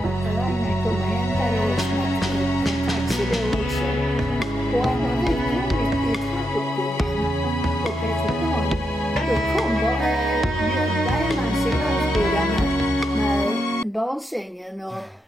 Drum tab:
CC |----------------|x---------------|----------------|----------------|
SD |--------o-o-oooo|----r-------r---|----r-------r---|----r-------r---|
FT |----------------|o--o--o-o--o----|o--o--o-o--o----|o--o--o-o--o----|
BD |----------------|o-------o-o-----|o-------o-------|o-------o-o-----|